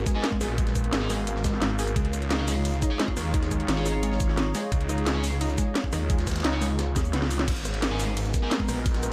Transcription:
Already playing: G#3 B3 C#4 F#4 A#4 F5
0.06 G#3, kick, snare, closed hi-hat, shaker
0.15 G#3 D#4 G#4
0.24 snare, closed hi-hat
0.32 kick
0.41 A#1 G#4, cross-stick, closed hi-hat, open hi-hat, shaker
0.58 G#3, kick, closed hi-hat
0.67 snare, closed hi-hat
0.75 kick, cross-stick, closed hi-hat, shaker
0.84 closed hi-hat
0.93 G#1 G#4, snare, closed hi-hat
1.01 G#3 D#4 G#4, snare
1.10 G#1 G#3, cross-stick, closed hi-hat, open hi-hat, shaker
1.27 closed hi-hat
1.36 snare
1.44 G#3, kick, snare, closed hi-hat, shaker
1.53 snare
1.62 G#3, snare, closed hi-hat
1.79 G#4, snare, open hi-hat, shaker
1.87 closed hi-hat
1.96 C#2 G#3 D#4 F4 C#5, kick, closed hi-hat
2.03 G#4, closed hi-hat
2.12 C#5, cross-stick, closed hi-hat, shaker
2.22 closed hi-hat
2.31 D#4, snare, closed hi-hat
2.39 C#4 G#4 C#5
2.48 G#3, closed hi-hat, open hi-hat, shaker
2.65 closed hi-hat, open hi-hat
2.74 closed hi-hat
2.82 D#4, kick, snare, closed hi-hat, shaker
2.91 C#4 G#4 C#5
3.00 G#3, snare, closed hi-hat
3.08 kick
3.17 D#2, cross-stick, closed hi-hat, open hi-hat, shaker
3.34 D#4, kick, closed hi-hat
3.43 snare, closed hi-hat
3.51 G#3, kick, cross-stick, closed hi-hat, shaker
3.60 closed hi-hat
3.68 G#1, snare, closed hi-hat
3.77 C#4 G#4 C#5, snare
3.86 D#4, cross-stick, closed hi-hat, open hi-hat, shaker
4.03 G#3, closed hi-hat
4.12 snare
4.20 kick, snare, closed hi-hat, shaker
4.29 snare
4.37 D#4, snare, closed hi-hat
4.55 G#3, snare, closed hi-hat, open hi-hat, shaker
4.72 C#2, kick, closed hi-hat
4.81 closed hi-hat
4.89 D#4, cross-stick, closed hi-hat, shaker
4.98 closed hi-hat
5.06 G#3, snare, closed hi-hat
5.15 C#4 G#4 C#5
5.24 open hi-hat, shaker
5.32 closed hi-hat
5.41 D#4, closed hi-hat, open hi-hat
5.50 closed hi-hat
5.58 G#3, kick, snare, closed hi-hat, shaker
5.75 snare, closed hi-hat
5.84 kick
5.93 D#2 D#4, cross-stick, closed hi-hat, open hi-hat, shaker
6.10 G#3, kick, closed hi-hat
6.18 snare, closed hi-hat
6.27 kick, cross-stick, snare, closed hi-hat, shaker
6.31 snare, closed hi-hat
6.36 snare, closed hi-hat, shaker
6.40 snare, closed hi-hat
6.44 C#2 D#4, snare, closed hi-hat
6.53 C#4 G#4 C#5, snare
6.62 G#3, cross-stick, closed hi-hat, open hi-hat, shaker
6.79 snare, closed hi-hat
6.96 D#2 G#4, kick, snare, closed hi-hat, shaker
7.05 shaker
7.13 C#2 B3, snare, closed hi-hat
7.22 snare
7.30 closed hi-hat, open hi-hat, shaker
7.39 snare, closed hi-hat
7.48 G#1 G#3 B3 C#4 A#4, kick, closed hi-hat, crash, ride
7.57 closed hi-hat
7.65 F#4, cross-stick, closed hi-hat, shaker
7.74 closed hi-hat
7.79 B3, snare, closed hi-hat, ride
7.91 G#3 D#4 G#4 D#5
8.00 closed hi-hat, open hi-hat, shaker
8.17 closed hi-hat, open hi-hat, ride
8.25 closed hi-hat
8.34 kick, snare, closed hi-hat, shaker
8.42 G#3 D#4 G#4
8.51 snare, closed hi-hat, ride
8.60 kick
8.69 A#1, cross-stick, closed hi-hat, open hi-hat, shaker
8.86 kick, closed hi-hat, ride
8.94 snare, closed hi-hat
9.03 cross-stick, closed hi-hat, shaker

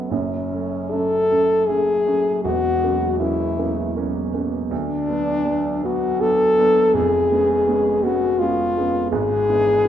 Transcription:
Already playing: F#3 A3 B3 C#4
0.10 F#1 F#2 C#4
0.52 F#3 A3 C#4
0.91 F#3 A3 C#4 A4
1.31 F#3 A3 C#4
1.68 F#3 A3 C#4 G#4
2.07 F#3 A3 C#4
2.44 E1 E2 F#4
2.83 F#3 A#3 C#4
3.20 F#3 A#3 C#4 E4
3.59 F#3 A#3 C#4
3.97 F#3 A#3 C#4
4.34 F#3 A#3 C#4
4.71 D2 D4
5.08 F#3 B3 D4
5.45 F#3 B3 D4
5.83 F#3 B3 D4 F#4
6.20 F#3 B3 D4 A4
6.58 F#3 B3 D4
6.94 F1 F2 G#4
7.32 G#3 B3 C#4
7.68 G#3 B3 C#4
8.03 G#3 B3 C#4 F#4
8.39 G#3 B3 C#4 F4
8.77 G#3 B3 C#4
9.12 G#1 G#2 G#4
9.49 E3 B3 D4
9.85 E3

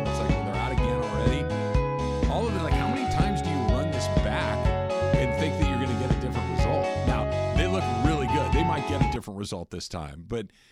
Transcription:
Already playing: C#5
0.05 C#2 F#3 C#4 E4 F#4 G#4 A4, open hi-hat
0.29 G#2 F#3 C#4 F#4 A4, kick, snare, closed hi-hat
0.53 B1 F#3 C#4 F#4 A4, open hi-hat
0.77 C#2 C#3 G#3 B3 D#4 G#4 B4, kick, closed hi-hat
1.02 E4 G#4, open hi-hat
1.13 C#2
1.26 D#2 D#4 F#4, kick, snare, closed hi-hat
1.50 G#2 G#3 B3 D#4 E4 G#4, open hi-hat
1.74 C#3 G#4 B4, kick, closed hi-hat
1.98 C#2 G#3 B3 D#4 G#4, open hi-hat
2.22 D#2 G#3 B3 D#4 G#4, kick, snare, closed hi-hat
2.46 E1 G#3 B3 D#4 E4 G#4, open hi-hat
2.70 F#1 F#3 A3 C#4 F#4 G#4 F#5, kick, crash
2.96 D#4 F#4, open hi-hat
3.07 F#1 C#4 F#4 G#4
3.20 C#2 C#4 G#4, kick, snare, closed hi-hat
3.31 C#4 F#4 G#4
3.44 F#2 E4 G#4, open hi-hat
3.68 F#2 C#4 F#4 D#5, kick, closed hi-hat
3.92 F#1 A3 C#4 E4 F#4 G#4, open hi-hat
4.16 C#2 A3 C#4 F#4 G#4, kick, snare, closed hi-hat
4.40 E1 A3 C#4 E4 F#4 G#4, open hi-hat
4.64 F#1 F#3 A3 C#4 F#4 G#4 A4 C#5, kick, closed hi-hat
4.90 E4 G#4 C#5, open hi-hat
5.00 F#1 C#4 F#4 G#4
5.13 C#2 F#4 A4, kick, snare, closed hi-hat
5.25 C#4 F#4 G#4
5.37 F#2 F#4 A4, open hi-hat
5.62 F#2 C#4 G#4, kick, closed hi-hat
5.86 F#1 A3 C#4 F#4 G#4, open hi-hat
6.09 C#2 A3 C#4 F#4 G#4, kick, snare, closed hi-hat
6.34 E1 A3 C#4 F#4 G#4 A4, open hi-hat
6.58 F#1 F#3 A3 C#4 F#4 G#4 C#5, kick, closed hi-hat
6.84 D#4 F#4, open hi-hat
6.94 F#1 C#4 F#4 G#4
7.07 C#2 C#4 G#4 D#5, kick, snare, closed hi-hat
7.19 C#4 F#4 G#4
7.32 F#1 E4 G#4, open hi-hat
7.55 F#2 C#4 F#4 E5, kick, closed hi-hat
7.80 F#1 A3 C#4 E4 F#4 G#4 F#5, open hi-hat
8.04 C#2 A3 C#4 F#4 G#4, kick, snare, closed hi-hat
8.28 E1 A3 C#4 E4 F#4 G#4 A5, open hi-hat
8.52 F#1 F#3 A3 C#4 F#4 G#4 A4, kick, closed hi-hat
8.77 E4 G#4, open hi-hat
8.89 F#1 C#4 F#4 G#4
9.01 C#2 F#4 A4 G#5, kick, snare, closed hi-hat

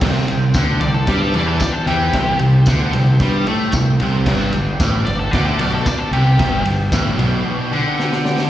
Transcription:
0.00 C2 C3 G4 C5 G5, kick, snare, crash
0.27 C2 C3, ride
0.54 D2 D3, kick, snare, ride, tambourine
0.80 C2 C3 D5, ride
0.94 A4
1.07 G2 G3 D5, kick, snare, ride
1.22 A4
1.34 E2 E3 D5, ride
1.47 A4
1.60 D5, muted picked electric bass stroke, muted distorted electric guitar stroke, kick, snare, ride, tambourine
1.73 A4
1.87 E2 E3 G4, ride
2.13 C2 C3, kick, snare, ride
2.39 C2 C3, ride
2.66 D2 D3, kick, snare, ride, tambourine
2.93 C2 C3, ride
3.20 G2 G3, kick, snare, ride
3.47 A2 A3, ride
3.72 C2 C3, kick, snare, ride, tambourine
4.00 C2 C3, ride
4.26 G1 G2 G4 D5 G5, kick, snare, crash
4.53 G1 G2, ride
4.80 A1 A2, kick, snare, ride, tambourine
5.05 G1 G2 D5, ride
5.19 A4
5.31 D2 D3 D5, kick, snare, ride
5.46 A4
5.59 B1 B2 D5, ride
5.74 A4
5.86 D5, muted picked electric bass stroke, muted distorted electric guitar stroke, kick, snare, ride, tambourine
5.99 A4
6.11 C2 C3 G4, ride
6.39 G1 G2, kick, snare, ride
6.65 G1 G2, ride
6.92 A1 A2, kick, snare, ride, tambourine
7.17 B1 B2, ride
7.72 D3
7.99 snare
8.12 snare
8.25 snare
8.38 snare

